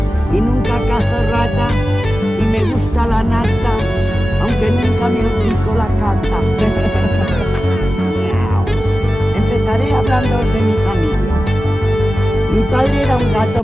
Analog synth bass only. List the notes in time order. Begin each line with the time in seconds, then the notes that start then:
0.13 D1
0.30 G1
0.47 G1
0.65 G1
0.82 G1
1.00 G1
1.17 G1
1.35 G1
1.52 G1
1.70 G1
1.87 G1
2.05 G1
2.22 G2
2.40 G1
2.57 G1
2.74 G1
2.92 D1
3.09 F#1
3.27 F#1
3.44 F#1
3.62 F#1
3.79 F#1
3.97 F#1
4.14 F#1
4.32 F#1
4.49 F#1
4.67 F#1
4.84 F#1
5.02 F#2
5.19 F#1
5.36 F#1
5.54 F#1
5.71 E1
5.89 F#1
6.06 F#1
6.24 F#1
6.41 F#1
6.59 F#1
6.76 F#1
6.94 F#1
7.11 F#1
7.29 E1
7.46 F#1
7.63 F#2
7.81 F#1
7.98 F#2
8.16 F#2
8.33 F#1
8.50 F#1
8.68 G1
8.85 G1
9.02 G1
9.20 G1
9.37 G1
9.55 G1
9.72 G1
9.90 G1
10.07 G1
10.25 G1
10.42 G1
10.59 G2
10.77 G1
10.94 G1
11.12 G1
11.29 D1
11.47 G1
11.64 G1
11.82 G1
11.99 G1
12.17 G1
12.34 G1
12.51 G1
12.69 G1
12.86 G1
13.04 G1
13.21 G1
13.39 G2
13.56 G1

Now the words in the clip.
y nunca cazo rata. Y me gusta la nata, aunque nunca mi hocico la cata. Empezaré hablándoos de mi familia. Mi padre era un gato